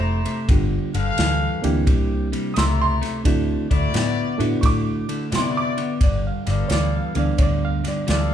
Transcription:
Already playing: F1 C3 A3 E4 C5 D5 A#5
0.25 C3 A3, ride
0.48 G1 G2 D3 A3 B3 D4 F4 G4, kick, ride
0.94 G1 G2 D3 A4 B4 F5, ride
1.18 D2 G2 E3, snare, ride
1.62 D2 G2 E3 A#3 C4 D4 E4 G4, ride
1.87 C2 C3 G3, kick, ride
2.32 C3 G3, ride
2.54 C#2 C3 A3 E4 D5 A#5 D#6, snare, ride
2.58 C6 E6
2.82 C6
3.01 C3 A3, snare, ride
3.24 D2 D3 A3 C4 D4 E4 F#4, kick, ride
3.70 D2 D3 A3 E4 F#4 D5, kick, ride
3.94 A2 D3 B3, snare, ride
4.38 A2 D3 A3 B3 D4 E4 F#4, ride
4.61 A2 D3 A3 C#6, kick, snare, ride
4.66 D6
5.09 D3 A3, ride
5.31 C3 D3 B3 E4 F#4 D5, snare, ride
5.35 C6
5.57 D6
5.77 D3 B3, ride
6.01 G1 G2 D3 D5, kick, ride
6.27 F5
6.45 G1 G2 D3 B3 G4 A4 F5, snare, ride
6.50 D5
6.68 D2 G2 E3 C#5, snare, ride
6.73 D5
6.96 F5
7.15 D2 G2 E3 A3 B3 D4 F5, ride
7.19 D5
7.38 D2 G2 D3 C#5, kick, ride
7.43 D5
7.65 F5
7.84 G2 D3, snare, ride
7.88 D5
8.07 D2 G2 E3 B3 G4 A4 D5 F5, snare, ride

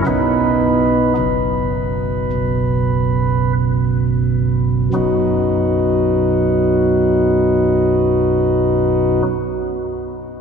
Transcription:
0.06 B1 B2 B3 D#4 B4
1.17 F#1 F#2
2.33 B1
4.93 B1 F#2 F#3 B3 D#4 F#4

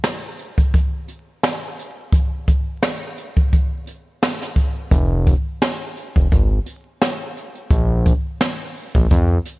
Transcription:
0.04 snare, closed hi-hat
0.39 closed hi-hat
0.58 kick, closed hi-hat
0.73 kick, closed hi-hat
1.08 closed hi-hat
1.43 snare, closed hi-hat
1.79 closed hi-hat
2.12 kick, closed hi-hat
2.48 kick, closed hi-hat
2.83 snare, closed hi-hat
3.18 closed hi-hat
3.37 kick
3.52 kick, closed hi-hat
3.87 closed hi-hat
4.23 snare, closed hi-hat
4.41 snare, closed hi-hat
4.56 kick, closed hi-hat
4.91 F1, kick, closed hi-hat
5.27 kick, closed hi-hat
5.62 snare, closed hi-hat
5.97 closed hi-hat
6.16 F1, kick
6.32 G#1, kick, closed hi-hat
6.66 closed hi-hat
7.02 snare, closed hi-hat
7.37 closed hi-hat
7.55 closed hi-hat
7.70 A#1, kick, closed hi-hat
8.06 kick, closed hi-hat
8.41 snare, closed hi-hat
8.76 open hi-hat
8.95 A#1, kick
9.11 F2, kick, closed hi-hat
9.45 closed hi-hat

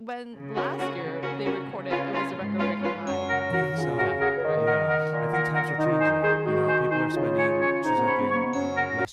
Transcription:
0.34 C#3
0.56 C#4 F#4 A#4
0.79 C#4 F#4 A#4
1.01 C#3
1.23 C#4 F#4 A#4
1.46 C#4 F#4 A#4
1.68 C#3
1.91 C#4 F4 B4
2.13 C#4 F4 B4
2.36 G#2
2.59 C#4 F4 B4
2.82 C#4 F4 B4
3.06 F#2 F#3 C#4, triangle
3.29 C#3 A#4 F#5
3.52 F#4 A#4 F#5
3.76 C#3 F#3 F4
3.98 C#3 F#4 A#4 F#5
4.20 F#3 G#4 A#4 F#5
4.38 B4
4.43 D#3 A#4
4.66 D#4 A#4 F#5
4.88 F#4 A#4 F#5
5.11 A#2 F#3
5.32 D#4 A#4 F#5
5.54 F#3 A#4 F#5
5.78 D#3 D#4
5.86 F4
5.92 D#4
6.00 D#4 C5 G#5
6.22 G#4 C5 G#5
6.45 D#3 G#3 F#4
6.68 D#4 C5 G#5
6.91 G#3 D#4 C5 G#5
7.14 C#3 F4
7.38 C#4 C#5 G#5
7.61 G#4 C#5 G#5
7.84 G#2 G#3 D#4 A#5
7.97 B3
8.06 C#4 C#5 B5
8.21 B3
8.30 G#3 A#3 C#5 C#6
8.43 B3
8.53 F#2 F#3 C#4, triangle
8.76 C#3 A#4 F#5
8.99 F#4 A#4 F#5

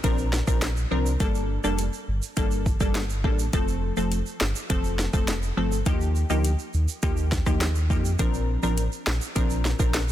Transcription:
Already playing: impact
0.04 A#1 F3 C4 D4 A#4, kick, closed hi-hat, shaker
0.18 shaker
0.33 snare, shaker
0.47 A#1 F3 C4 D4 A#4, kick, shaker
0.62 snare, clap, closed hi-hat, shaker
0.77 shaker
0.91 C2 F3 C4 D4 A#4
1.06 shaker
1.20 G1 G3 A#3 D4 A4, kick, closed hi-hat, shaker
1.35 shaker
1.64 F1 G3 A#3 D4 A4, shaker
1.78 closed hi-hat, shaker
1.93 shaker
2.08 G1
2.22 shaker
2.37 G1 G3 A#3 D4 A4, kick, closed hi-hat, shaker
2.51 shaker
2.66 kick, shaker
2.80 G1 G3 A#3 D4 A4, kick, shaker
2.95 snare, clap, closed hi-hat, shaker
3.10 shaker
3.24 A1 G3 A#3 D4 A4, kick
3.39 shaker
3.53 F1 F3 A3 C4 A4, kick, closed hi-hat, shaker
3.68 shaker
3.97 F1 F3 A3 C4 A4, shaker
4.12 closed hi-hat, shaker
4.26 shaker
4.41 G1, snare, clap
4.55 shaker
4.70 F1 F3 A3 C4 A4, kick, closed hi-hat, shaker
4.84 shaker
4.99 snare, shaker
5.13 F1 F3 A3 C4 A4, kick, shaker
5.28 snare, clap, closed hi-hat, shaker
5.43 shaker
5.57 G1 F3 A3 C4 A4
5.72 shaker
5.86 D#2 F3 A#3 D#4 G4, kick, closed hi-hat, shaker
6.01 shaker
6.15 shaker
6.30 D2 F3 A#3 D#4 G4, shaker
6.44 closed hi-hat, shaker
6.59 shaker
6.74 D#2, shaker
6.88 shaker
7.03 D#2 F3 A#3 D#4 G4, kick, closed hi-hat, shaker
7.17 shaker
7.32 kick, snare, shaker
7.46 D#2 F3 A#3 D#4 G4, kick, cross-stick, shaker
7.61 snare, clap, closed hi-hat, shaker
7.75 shaker
7.90 F2 F3 A#3 D#4 G4, kick, shaker
8.05 shaker
8.19 A#1 F3 C4 D4 A#4, kick, closed hi-hat, shaker
8.34 shaker
8.63 A1 F3 C4 D4 A#4, shaker
8.78 closed hi-hat, shaker
8.92 shaker
9.07 A#1, snare, clap
9.21 shaker
9.36 A#1 F3 C4 D4 A#4, kick, closed hi-hat, shaker
9.50 shaker
9.65 snare, shaker
9.79 A#1 F3 C4 D4 A#4, kick, shaker
9.94 snare, clap, closed hi-hat, shaker
10.08 shaker

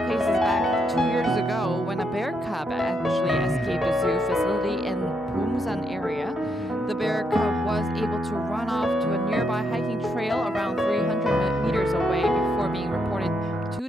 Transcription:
Already playing: E2 E3 G#4 B4 D#5
0.10 C#5
0.20 D#5
0.26 E4 E5
0.34 F#5
0.41 G#5
0.49 A5
0.56 G#5
0.60 B3 F#5
0.73 E5
0.93 E3
0.98 G#5
1.24 B2 F#5
1.63 E3
1.98 G#4
2.33 E4
2.66 B3
2.79 E5
3.00 E3
3.05 C#5
3.29 B1 D#5
3.68 D#3
3.81 C#5
4.05 A4
4.32 D#4 B4
4.69 B3
5.01 D#3
5.34 F#2
5.68 D#3
6.02 A4
6.36 D#4
6.70 B3
7.02 D#3
7.32 E2 G#4
7.68 E3
8.03 G#4
8.35 E4
8.71 B3
8.83 C#5
9.03 E3
9.33 D#5
9.37 B2
9.70 E3
10.04 G#4
10.30 E5
10.34 E4
10.55 D#5
10.67 B3
10.78 C#5
10.98 E3
11.26 B4
11.31 C#2
11.63 E3
11.75 A4
11.95 E4
12.00 F#4
12.23 B3 G#4
12.59 E3
12.91 G#2
13.22 E3
13.53 G#2

